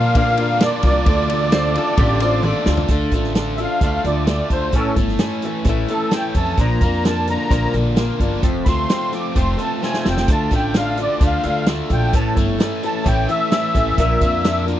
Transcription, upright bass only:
0.00 0.62 A#2 medium
0.83 1.01 C2 medium
1.06 1.75 D2 medium
1.98 2.50 A1 loud
2.67 2.84 D2 medium
2.89 3.07 D2 medium
3.12 3.64 A1 medium
3.81 3.99 D2 medium
4.04 4.39 D2 medium
4.50 4.73 D2 medium
4.73 4.91 A1 medium
4.96 5.14 G1 medium
5.65 5.83 A1 loud
6.35 6.53 F2 medium
6.58 6.76 A#1 medium
6.81 7.34 F2 medium
7.50 7.68 A#1 medium
7.74 8.09 A#1 medium
8.20 8.43 G1 medium
8.43 8.61 F1 medium
8.66 8.84 D2 medium
9.36 9.54 F1 loud
10.06 10.24 F1 medium
10.28 10.46 D2 medium
10.51 11.04 A1 medium
11.21 11.39 D2 medium
11.45 11.80 D2 medium
11.90 12.14 A#1 medium
12.14 12.32 A1 medium
12.37 12.55 G1 medium
13.06 13.24 A1 loud
13.75 13.93 A1 medium
13.98 14.16 A#1 medium
14.21 14.74 F2 medium

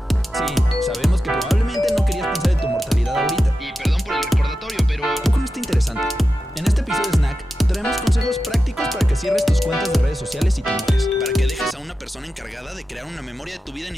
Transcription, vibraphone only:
0.71 0.83 B4 medium
1.74 1.90 D5 medium
1.98 2.13 G5 medium
2.59 2.70 E5 medium
3.06 3.12 G5 medium
3.15 3.24 G5 medium
8.21 8.33 B4 medium
9.24 9.40 D5 medium
9.48 9.95 B4 medium
10.88 10.97 G4 medium
11.02 11.08 G4 medium
11.12 11.41 G4 medium

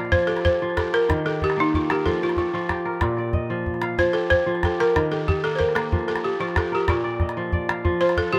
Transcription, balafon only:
0.12 0.28 C5 loud
0.27 0.44 A4 medium
0.45 0.78 C5 medium
0.77 0.93 A4 medium
0.94 1.23 A#4 medium
1.26 1.42 A4 medium
1.44 1.59 G4 medium
1.60 1.74 D#4 medium
1.75 1.91 F4 medium
1.91 2.07 G4 medium
2.06 2.22 A4 medium
2.23 2.37 F4 medium
2.38 2.54 F4 medium
2.55 3.15 F4 medium
3.99 4.15 C5 medium
4.13 4.31 A4 medium
4.30 4.64 C5 loud
4.65 4.79 A4 medium
4.80 5.13 A#4 medium
5.12 5.19 A4 medium
5.28 5.43 G4 medium
5.44 5.56 A4 medium
5.55 5.76 A#4 medium
5.55 5.60 C5 medium
5.75 6.07 A4 medium
6.08 6.25 A4 medium
6.24 6.41 G4 medium
6.41 6.57 F4 medium
6.58 6.74 A4 medium
6.75 6.90 G4 medium
6.90 7.50 F4 medium
8.01 8.18 C5 loud
8.18 8.34 A4 medium
8.33 8.39 G4 medium

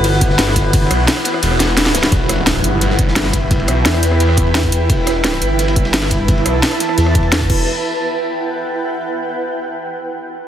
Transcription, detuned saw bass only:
0.91 1.07 B1 loud
1.43 2.11 E1 loud
2.12 2.63 E1 loud
2.64 2.97 G1 loud
2.99 3.15 G1 loud
3.16 3.67 G1 medium
3.68 3.84 B1 loud
3.86 4.71 E2 loud
4.72 4.88 E2 medium
4.90 5.40 E1 loud
5.42 5.75 G1 loud
5.76 5.92 G1 loud
5.94 6.44 G1 medium
6.46 6.62 B1 medium
6.98 7.49 E2 loud
7.50 7.66 E1 loud

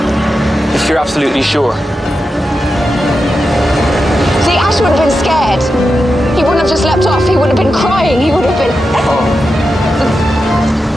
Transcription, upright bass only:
0.03 0.91 C#2 medium
1.37 2.27 G#1 medium
2.74 2.97 A#1 medium
3.08 3.74 A#1 medium
4.11 4.98 F2 medium
5.44 5.66 C2 medium
5.78 6.43 C2 medium
6.77 7.64 G2 medium
8.10 8.32 F2 medium
8.44 9.08 F2 medium
9.42 10.28 F2 medium

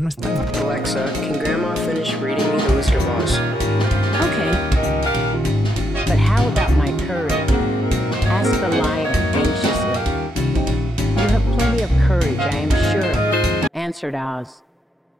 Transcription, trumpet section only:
0.22 1.43 F4 soft
0.22 1.43 G#4 soft
0.22 0.82 A#4 soft
0.22 1.43 D#5 medium
0.83 1.43 A#4 soft
0.83 1.45 C5 medium
0.83 1.45 F5 medium
1.44 2.67 F4 medium
1.44 2.68 G#4 medium
1.44 2.68 A#4 soft
1.44 2.66 D#5 medium
2.22 2.32 F5 soft
2.29 2.40 G#5 soft
2.37 2.51 A#5 soft
2.45 2.57 C6 soft
2.52 2.62 D#6 soft
2.60 2.71 F5 soft
2.68 3.53 F4 soft
2.68 3.53 G4 soft
2.68 3.53 C#5 soft
2.68 3.53 D#5 medium
4.21 4.68 F4 medium
4.21 4.68 G4 medium
4.21 4.68 C#5 medium
4.21 4.68 D#5 medium
5.95 6.03 F4 medium
5.95 6.03 G4 medium
5.95 6.03 C#5 medium
5.95 6.03 D#5 medium
6.56 6.64 F4 medium
6.56 6.64 G4 medium
6.56 6.64 C#5 medium
6.56 6.64 D#5 medium
7.29 7.42 F4 medium
7.29 7.42 G4 medium
7.29 7.42 C#5 medium
7.29 7.42 D#5 medium
8.71 8.79 G#4 medium
8.71 8.79 A#4 medium
8.71 8.79 C5 medium
8.71 8.79 F#5 medium
9.63 9.71 G#4 medium
9.63 9.71 A#4 medium
9.63 9.71 C5 medium
9.63 9.71 F#5 medium
11.16 11.24 G4 medium
11.16 11.24 A#4 medium
11.16 11.24 C#5 medium
11.16 11.24 F5 medium
11.59 11.72 G4 medium
11.59 11.72 A#4 medium
11.59 11.72 C#5 medium
11.59 11.72 F5 medium
12.39 12.47 G#4 medium
12.39 12.47 C5 medium
12.39 12.47 D#5 medium
12.39 12.47 F5 medium
12.81 12.94 G#4 medium
12.81 12.94 C5 medium
12.81 12.94 D#5 medium
12.81 12.94 F5 medium
13.62 13.68 A#4 medium
13.62 13.68 C5 medium
13.62 13.68 D5 medium
13.62 13.68 G#5 medium

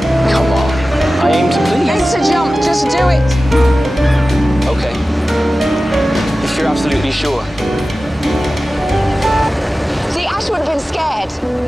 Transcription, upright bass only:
0.02 0.97 C2 medium
1.01 1.95 F2 medium
1.99 2.61 C#2 medium
2.64 2.95 C#2 medium
2.97 3.80 C2 medium
3.84 muted upright bass stroke soft
3.96 4.79 C2 medium
4.83 4.94 D2 medium
4.95 5.57 D#2 medium
5.61 5.92 G#1 medium
5.93 6.88 A1 medium
6.91 7.65 G#1 medium
7.68 7.79 B1 soft
7.80 7.89 C#2 medium
7.90 8.73 D2 medium
8.77 8.88 D2 medium
8.89 9.48 G1 medium

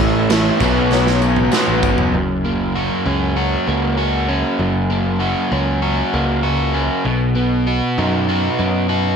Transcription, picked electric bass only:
0.00 0.49 A1 medium
0.61 1.47 B1 medium
1.68 1.82 A1 medium
1.83 1.97 G#1 medium
1.99 2.13 F#1 medium
2.13 2.88 F#1 medium
3.06 3.56 C#2 medium
3.67 4.42 C#2 medium
4.59 5.34 F#1 medium
5.52 6.02 C#2 medium
6.14 6.88 C#2 medium
7.05 7.80 B1 medium
7.98 8.47 F#2 medium
8.59 9.16 F#2 medium

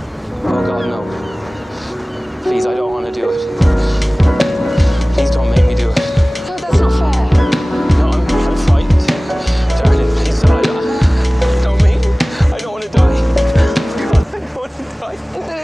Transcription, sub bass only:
3.61 4.14 G#1 loud
4.78 5.91 A#1 medium
6.74 7.26 B1 loud
7.90 8.24 B1 medium
8.29 8.96 E1 loud
9.46 9.80 A#1 medium
9.85 10.38 A1 loud
11.02 12.15 B1 medium
12.97 13.49 A#1 loud
14.14 14.23 A#1 medium

